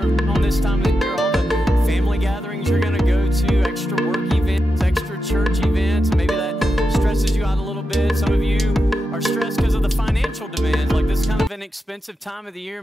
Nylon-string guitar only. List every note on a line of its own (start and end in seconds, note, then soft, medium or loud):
0.85 1.00 A4 medium
1.01 1.17 C5 medium
1.18 1.34 D5 medium
1.34 1.50 C5 medium
1.51 1.82 A4 medium
6.29 6.62 D5 medium
6.62 6.77 C5 medium
6.78 7.09 A4 medium
11.40 11.47 A4 medium